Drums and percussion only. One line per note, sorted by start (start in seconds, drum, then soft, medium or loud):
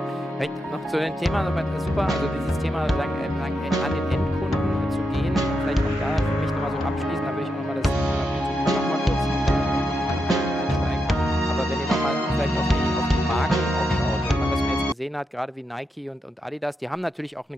1.26 kick medium
1.26 floor tom loud
1.87 floor tom medium
2.09 snare loud
2.49 floor tom medium
2.89 kick medium
2.89 floor tom medium
3.72 snare medium
3.91 floor tom medium
4.12 floor tom medium
4.53 floor tom medium
5.15 floor tom medium
5.36 snare medium
5.77 kick medium
5.77 floor tom medium
6.18 kick medium
6.18 floor tom medium
6.81 floor tom medium
7.85 kick loud
7.85 floor tom loud
7.85 crash medium
8.67 snare loud
9.07 kick medium
9.48 kick loud
9.48 floor tom medium
10.09 floor tom medium
10.30 snare loud
10.70 floor tom medium
11.10 kick loud
11.10 floor tom loud
11.91 snare loud
12.70 kick loud
12.70 floor tom medium
13.10 kick medium
13.31 floor tom medium
13.51 snare loud
13.91 floor tom medium
14.31 kick loud
14.31 floor tom loud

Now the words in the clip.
Vielleicht noch zu dem Thema, super, also dieses Thema sagen, äh, sagen, äh, an den Endkunden äh, zu gehen, vielleicht auch da für mich nochmal so abschließen, da würde ich auch nochmal das mal B2B nochmal kurz nochmal noch mal ein, einsteigen. Aber wenn ihr nochmal vielleicht auf die, auf die Marken auch schaut, was man, was man jetzt gesehen hat, gerade wie Nike und, und Adidas, die haben natürlich auch eine